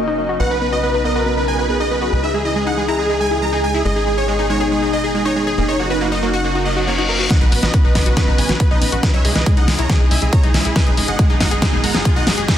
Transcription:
Already playing: F#1 C#3 F#3 A#3 D#4 D#5
0.08 D#4
0.18 A#3
0.29 F#4
0.40 B1 B3 B4 F#5
0.51 D#4 B4
0.61 B3 B4
0.72 F#4 D#5
0.83 B3 B4
0.94 D#4 B4
1.04 B3 A#4 D#5
1.15 F#4 B4
1.26 B3 B4
1.37 D#4 B4
1.48 B3 G#5
1.59 F#4 B4
1.69 B3 G#4 B4
1.80 D#4 D#5
1.91 B3 B4
2.02 F#4 B4
2.12 C#2 E3 G#3 B4
2.23 D#4 E5
2.34 G#3 G#4
2.45 E4 D#5
2.56 G#3 G#4
2.66 D#4 F#5
2.77 G#3 G#4
2.88 E4 A#5
2.99 G#3 G#4
3.10 D#4 G#4
3.20 G#3 G#5
3.31 E4 G#4
3.42 G#3 A#5
3.53 D#4 G#4
3.64 G#3 G#5
3.74 E4 G#4
3.85 G#1 B2 D#3 G#3 D#4 G#4 D#5
3.96 D#4 G#4
4.07 G#3 G#4
4.17 G#4 C#5
4.28 G#3 G#4
4.39 D#4 G#4
4.50 G#3 D#4 C#5
4.60 G#4
4.71 G#3 G#4
4.82 D#4 G#4
4.93 G#3 D#5
5.04 G#4
5.14 G#3 D#4 G#4
5.25 D#4 C#5
5.36 G#3 G#4
5.47 G#4
5.58 F#1 C#3 F#3 A#3 G#4
5.68 D#4 C#5
5.79 A#3 F#4
5.90 F#4 B4
6.01 A#3 F#4
6.12 D#4 D#5
6.22 A#3 F#4
6.33 F#4 F#5
6.44 A#3 F#4, reverse cymbal
6.55 D#4 F#4
6.65 A#3 D#5
6.76 F#4
6.87 A#3 C#5
6.98 D#4 F#4
7.09 A#3 A#4
7.20 F#4
7.30 C#3 F#3 B3 D#4 D#5 F#5, kick, snare, closed hi-hat, riser
7.41 B1 D#4 B4, closed hi-hat
7.52 B1 B3 B4, open hi-hat
7.63 B1 F#4 B4 D#5, snare, closed hi-hat
7.73 B3 B4, kick, closed hi-hat
7.84 B1 D#4 B4
7.95 B1 B3 B4 D#5, kick, snare, open hi-hat
8.06 B1 F#4 B4, closed hi-hat
8.17 B3 B4, kick, snare, closed hi-hat
8.27 B1 D#4 B4
8.38 B1 B3 B4 G#5, open hi-hat
8.49 B1 F#4 B4, snare, closed hi-hat
8.60 B3 B4, kick, closed hi-hat
8.71 B1 D#4 B4 D#5
8.81 B1 B3 B4, open hi-hat
8.92 B1 F#4 B4, closed hi-hat
9.03 E3 G#3 B4, kick, snare, closed hi-hat
9.14 C#2 D#4 C#5 E5, closed hi-hat
9.25 C#2 G#3 G#4, open hi-hat
9.35 C#2 E4 B4 D#5, snare, closed hi-hat
9.46 G#3 G#4, kick, closed hi-hat
9.57 C#2 D#4 D#5 F#5, closed hi-hat
9.68 C#2 G#3 G#4, snare, open hi-hat
9.79 C#2 E4 C#5 A#5, closed hi-hat
9.89 G#3 G#4, kick, snare, closed hi-hat
10.00 C#2 D#4 G#4
10.11 C#2 G#3 E5 G#5, open hi-hat
10.22 C#2 E4 G#4, closed hi-hat
10.33 G#3 C#5 A#5, kick, closed hi-hat
10.43 C#2 D#4 G#4, closed hi-hat
10.54 C#2 G#3 E5 G#5, snare, open hi-hat
10.65 C#2 E4 G#4, closed hi-hat
10.76 B2 D#3 G#3 D#4 B4 G#5, kick, snare, closed hi-hat
10.86 G#1 D#4 G#4, closed hi-hat
10.97 G#1 G#3 G#4, open hi-hat
11.08 G#1 G#4 D#5 F#5, closed hi-hat
11.19 G#3 G#4, kick, closed hi-hat
11.30 G#1 D#4 G#4
11.40 G#1 G#3 D#5 F#5, kick, snare, open hi-hat
11.51 G#1 G#4, closed hi-hat
11.62 G#3 G#4, kick, snare, closed hi-hat
11.73 G#1 D#4 G#4
11.83 G#1 G#3 F#5 A#5, open hi-hat
11.94 G#1 G#4, snare, closed hi-hat
12.05 G#3 G#4, kick, closed hi-hat
12.16 G#1 D#4 D#5 F#5
12.27 G#1 G#3 G#4, snare, open hi-hat
12.38 G#1 G#4, closed hi-hat
12.48 C#3 F#3 A#3 G#4, kick, snare, closed hi-hat

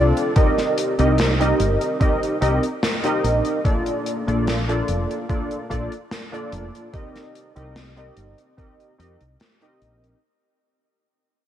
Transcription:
Already playing: C2 C4 D4 F4 A4 D5
0.17 closed hi-hat
0.36 C4 D#4 G4 A#4 D#5, kick, closed hi-hat
0.58 snare, closed hi-hat
0.78 closed hi-hat
0.98 C2 C4 D#4 G4 A#4 D#5, closed hi-hat
1.18 snare, closed hi-hat
1.40 C4 D#4 G4 A#4 D#5, closed hi-hat
1.60 G1, closed hi-hat
1.81 closed hi-hat
2.00 C4 D#4 G4 A#4 D#5, kick, closed hi-hat
2.23 closed hi-hat
2.41 C2 C4 D#4 G4 A#4 D#5, closed hi-hat
2.63 closed hi-hat
2.83 snare, closed hi-hat
3.04 C4 D#4 G4 A#4 D#5, closed hi-hat
3.24 A#1, closed hi-hat
3.45 closed hi-hat
3.64 A#3 D4 F4 A4 D5, kick, closed hi-hat
3.86 closed hi-hat
4.06 closed hi-hat
4.27 A#1 A#3 D4 F4 A4 D5, closed hi-hat
4.47 snare, closed hi-hat
4.68 A#3 D4 F4 A4 D5, closed hi-hat
4.88 F1, closed hi-hat
5.11 closed hi-hat
5.29 A#3 D4 F4 A4 D5, kick, closed hi-hat
5.51 closed hi-hat
5.70 A#1 A#3 D4 F4 A4 D5, kick, closed hi-hat
5.92 closed hi-hat
6.12 snare, closed hi-hat
6.32 A#3 D4 F4 A4 D5, closed hi-hat
6.53 F1, closed hi-hat
6.75 closed hi-hat
6.93 C4 D#4 G4 A#4 D#5, kick, closed hi-hat
7.16 snare, closed hi-hat
7.35 closed hi-hat
7.56 C2 C4 D#4 G4 A#4 D#5, closed hi-hat
7.76 snare, closed hi-hat
7.96 C4 D#4 G4 A#4 D#5, closed hi-hat
8.17 G1, closed hi-hat
8.38 closed hi-hat
8.57 C4 D#4 G4 A#4 D#5, kick, closed hi-hat
8.80 closed hi-hat
8.98 F2 C4 D#4 G4 A#4 D#5, closed hi-hat
9.21 C2, closed hi-hat
9.40 snare, closed hi-hat
9.61 C4 D#4 G4 A#4 D#5, closed hi-hat
9.82 A#1, closed hi-hat
10.04 closed hi-hat

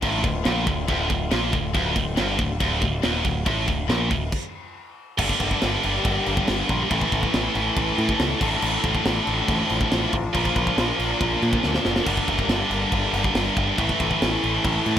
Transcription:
Already playing: D3 F3 A3 F4
0.01 A1 A2, kick, crash
0.23 D1 D2, kick, crash
0.44 A#1 A#2, snare, crash
0.66 D1 D2, kick, crash
0.88 D1 D2, kick, crash
1.09 D1 D2, kick, crash
1.31 A#1 A#2, snare, crash
1.52 D1 D2, kick, crash
1.73 D1 D2 G3, kick, crash
1.95 D1 D2, kick, crash
2.16 G1 G2, snare, crash
2.38 D1 D2, kick, crash
2.60 D1 D2, kick, crash
2.82 D1 D2, kick, crash
3.02 D#1 D#2, snare, crash
3.24 D1 D2, kick, crash
3.46 A1 A2, kick, crash
3.67 D1 D2, kick, crash
3.88 A#1 A#2, snare, crash
4.10 D1 D2, kick, crash
4.32 kick, crash
5.18 G1 G2 D3 G3 A#3 G4, kick, crash
5.26 G2 D3, kick
5.33 G2 D3
5.40 G1 G2 D3, kick, crash
5.50 G2 D3, kick
5.57 G2 D3
5.62 G1 G2 D3, snare, crash
5.73 G2 D3
5.81 G1 G2 D3, crash
5.88 G2 D3
5.97 G2 D3
6.03 G1 G2 D3, kick, crash
6.12 G2 D3
6.20 G2 D3
6.26 G1 G2 D3, crash
6.35 G2 D3, kick
6.42 G2 D3
6.48 G1 G2 D3, snare, crash
6.59 G2 D3
6.67 A#1 G2 D3, kick, crash
6.74 G2 D3
6.82 G2 D3
6.90 A1 A2 E3 A3 C#4 A4, kick, crash
6.94 E3 A3
6.98 A2, kick
7.05 A2 E3
7.12 A1 A2 E3, kick, crash
7.20 A2 E3, kick
7.28 A2 E3
7.34 A1 A2 E3, snare, crash
7.42 A2 E3
7.51 A2 E3
7.55 A1 E3, crash
7.61 A2
7.66 A2 E3
7.74 A1 A2 E3, kick, crash
7.81 A2 E3
7.88 E3
7.92 A2
7.97 A2 E3, crash
8.03 E3
8.08 A2 E3, kick
8.15 A2 E3
8.19 C#2 A2, snare, crash
8.26 E3
8.31 A2 E3
8.40 A1 D2 A2 D3 F3 D4, kick, crash
8.47 D2 A2
8.55 D2 A2
8.62 A1 D2 A2, crash
8.70 D2 A2
8.79 D2 A2
8.84 A1 D2 A2, kick, crash
8.95 D2 A2, kick
9.02 A1 D2 A2, snare, crash
9.10 D2 A2
9.18 D2 A2
9.27 A1 D2 A2, crash
9.33 D2 A2
9.41 D2 A2
9.48 A1 D2 A2, kick, crash
9.57 D2 A2
9.65 D2 A2
9.70 A1 D2, crash
9.74 A2
9.81 D2 A2, kick
9.89 A1 D2 A2, snare, crash
9.96 D2 A2
10.04 D2 A2
10.13 A1, kick, crash
10.33 A#1 A#2 F3 A#3 A#4, kick, crash
10.41 A#2 F3
10.45 A#2, kick
10.51 F3
10.56 A#1 A#2 F3, kick, crash
10.65 A#2 F3, kick
10.72 A#2 F3
10.77 A#1 A#2, snare, crash
10.82 F3
10.89 A#2 F3
10.96 A#1 A#2 F3, crash
11.04 A#2 F3
11.12 A#2 F3
11.19 A#1 A#2 F3, kick, crash
11.27 A#2 F3
11.35 A#2 F3
11.42 A#2 F3, crash
11.50 A#2 F3, kick
11.59 A#2 F3
11.63 D2 A#2 F3, snare
11.74 A#2 F3, snare
11.82 F#1 A#2 F3, snare
11.90 A#2 F3
11.96 A#2 F3, snare
12.05 G1 G2 D3 G3, kick, splash, crash
12.13 G2 D3, kick
12.21 G2 D3
12.28 G1 G2 D3, kick, crash
12.37 G2 D3, kick
12.45 G1 G2 D3
12.49 G2 D3, snare, crash
12.60 G2 D3
12.67 G1 G2 D3, crash
12.75 G2 D3
12.84 G2 D3
12.91 G1 G2 D3, kick, crash
12.99 G2 D3
13.07 G2 D3
13.13 G1 G2 D3, crash
13.23 G2 D3, kick
13.30 G2 D3
13.35 G1 G2 D3, snare, crash
13.46 G2 D3
13.54 G1 G2 D3, kick, crash
13.62 G2 D3
13.70 G2 D3
13.77 A1 A2 E3 A3 C#4 A4, kick, crash
13.81 A2 A3
13.86 E3, kick
13.93 A2 E3
14.00 A1 A2 E3, kick, crash
14.08 A2 E3, kick
14.15 A2 E3
14.22 A1 A2 E3, snare, crash
14.30 A2 E3
14.38 A2 E3
14.44 A1 E3, crash
14.48 A2
14.54 A2 E3
14.60 A2 E3
14.65 A1, kick, crash
14.69 A2 E3
14.76 A2 E3
14.83 A2 E3, crash
14.88 A2 E3

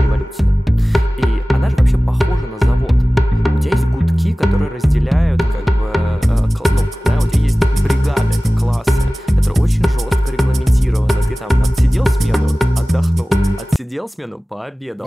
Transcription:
0.00 C2
0.39 G1, kick
0.67 A1, kick
0.95 kick, cross-stick
1.23 kick, cross-stick
1.50 C2, cross-stick
1.78 B1, kick
2.20 A1, kick, cross-stick
2.62 B1, kick, cross-stick
2.89 B1, kick
3.17 kick, cross-stick
3.32 A1
3.45 D2, cross-stick
3.72 B1, cross-stick
4.00 E2
4.43 G2, kick, cross-stick
4.84 D2, kick
5.11 E2, kick
5.39 kick, cross-stick
5.67 kick, cross-stick
5.95 E1, cross-stick
6.22 A1, kick, shaker
6.37 shaker
6.50 shaker
6.65 G1, kick, cross-stick, shaker
6.78 shaker
6.92 shaker
7.06 A1, kick, cross-stick, shaker
7.20 shaker
7.33 A1, kick, shaker
7.48 shaker
7.61 kick, cross-stick, shaker
7.76 G1, shaker
7.89 C2, cross-stick, shaker
8.04 shaker
8.17 A1, cross-stick, shaker
8.32 shaker
8.45 A1, shaker
8.59 shaker
8.73 shaker
8.87 C2, kick, cross-stick, shaker
9.00 shaker
9.14 shaker
9.28 G1, kick, shaker
9.43 shaker
9.55 A1, kick, shaker
9.70 shaker
9.84 kick, cross-stick, shaker
9.99 shaker
10.12 kick, cross-stick, shaker
10.26 shaker
10.39 C2, cross-stick, shaker
10.54 shaker
10.67 B1, kick, shaker
10.81 shaker
10.95 shaker
11.09 A1, kick, cross-stick, shaker
11.22 shaker
11.36 shaker
11.50 B1, kick, cross-stick, shaker
11.64 shaker
11.77 B1, kick, shaker
11.93 shaker
12.05 kick, cross-stick, shaker
12.20 A1, shaker
12.34 D2, cross-stick, shaker
12.48 shaker
12.61 B1, cross-stick, shaker
12.76 shaker
12.89 E2, shaker
13.03 shaker
13.17 shaker
13.31 G2, kick, cross-stick, shaker
13.44 shaker
13.59 shaker
13.72 D2, kick, shaker

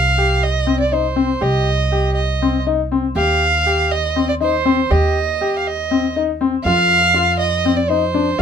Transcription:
Already playing: C2 F5
0.18 G4
0.43 D#5
0.67 C4
0.80 D5
0.92 D#4 C5
1.16 C4
1.41 C2 G4 D#5
1.92 G4
2.15 D#5
2.42 C4
2.66 D#4
2.92 C4
3.15 D#2 G4 F5
3.66 G4
3.91 D#5
4.16 C4
4.29 D5
4.40 D#4 C5
4.65 C4
4.90 D#2 G4 D#5
5.41 G4
5.58 F5
5.67 D#5
5.91 C4
6.16 D#4
6.41 C4
6.64 F2 F4 F5
7.14 F4
7.40 D#5
7.65 C4
7.76 D5
7.89 D#4 C5
8.14 D4

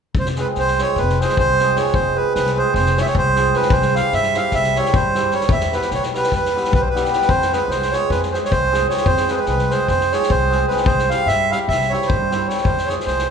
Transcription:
0.15 F1, kick
0.19 C5
0.26 snare
0.36 G#3 C4 F4 G#4, snare
0.40 B4
0.55 C2, snare
0.59 C5
0.67 snare
0.78 G#3 C4 F4 G#4 C#5, snare
0.96 F1 B4, kick, snare
1.09 snare
1.20 G#3 C4 F4 G#4 C5, snare
1.29 snare
1.37 C2 C5, kick
1.58 G#3 C4 F4 G#4, snare
1.76 G#3 C4 F4 G#4 C#5, snare
1.86 snare
1.94 F1 C5, kick
2.15 G#3 C4 F4 G#4 B4
2.35 C2 B4, snare
2.46 snare
2.55 G#3 C4 F4 G#4 C5
2.74 F1 C5, kick, snare
2.86 snare
2.97 G#3 C4 F4 G#4 C#5, snare
3.02 E5
3.06 C#5, snare
3.15 C2 C5, kick
3.36 G#3 C4 F4 G#4, snare
3.54 G#3 C4 F4 G#4 B4, snare
3.62 snare
3.70 C2 C5, kick
3.82 snare
3.93 G3 C4 E4 G4 F5, snare
4.12 G2 E5, snare
4.23 snare
4.34 G3 C4 E4 G4 F5, snare
4.51 C2 E5, kick, snare
4.64 snare
4.75 G3 C4 E4 G4 C#5, snare
4.85 snare
4.94 G2 C5, kick
5.15 G3 C4 E4 G4, snare
5.31 G3 C4 E4 G4 C#5, snare
5.41 snare
5.49 E2 E5, kick
5.60 snare
5.72 G3 B3 E4 G4 B4, snare
5.81 snare
5.91 B1 C#5, snare
6.03 snare
6.14 G3 B3 E4 G4 B4, snare
6.23 snare
6.32 E2 B4, kick, snare
6.45 snare
6.56 G3 B3 E4 G4, snare
6.65 snare
6.72 B1 B4, kick
6.81 C5
6.90 B4
6.94 G3 B3 E4 G4, snare
7.05 snare
7.10 G3 B3 E4 G4, snare
7.22 snare
7.28 F2 C5, kick
7.42 snare
7.52 G#3 C4 F4 G#4 B4, snare
7.68 C2 C5, snare
7.82 snare
7.92 G#3 C4 F4 G#4 C#5, snare
8.10 F2 B4, kick, snare
8.23 snare
8.32 G#3 C4 F4 G#4 C5, snare
8.45 C#5, snare
8.51 C2 C5, kick
8.72 G#3 C4 F4 G#4, snare
8.87 G#3 C4 F4 G#4 C#5, snare
8.97 snare
9.06 F2 C5, kick
9.17 snare
9.28 G#3 C4 F4 G#4 B4, snare
9.35 B4 C5
9.46 C2 B4, snare
9.58 snare
9.70 G#3 C4 F4 G#4 C5, snare
9.88 F2 C5, kick, snare
10.00 snare
10.12 G#3 C4 F4 G#4 C#5, snare
10.22 snare
10.30 C2 C5, kick
10.50 G#3 C4 F4 G#4, snare
10.68 G#3 C4 F4 G#4 B4, snare
10.77 snare
10.85 C2 C5, kick
10.99 snare
11.10 G3 C4 E4 G4 F5, snare
11.26 G2 E5, snare
11.51 G3 C4 E4 G4 F5, snare
11.68 C2 E5, kick, snare
11.82 snare
11.89 G3 C4 E4 G4 C#5, snare
12.02 snare
12.07 G2 C5, kick
12.30 G3 C4 E4 G4, snare
12.47 G3 C4 E4 G4 C#5, snare
12.57 snare
12.65 F2 C5, kick
12.78 snare
12.86 G#3 C4 F4 G#4 C#5, snare
13.00 snare
13.06 C2 C5, snare
13.19 snare

